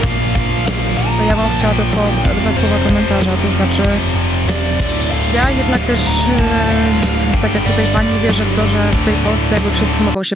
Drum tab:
CC |x-x-x-x-|x-x-x-xx|x-x-x-x-|x-x-x-x-|
SD |--o---o-|--o---o-|--o---o-|--o---o-|
BD |oo--o--o|-o--o--o|-o--o--o|-o--o---|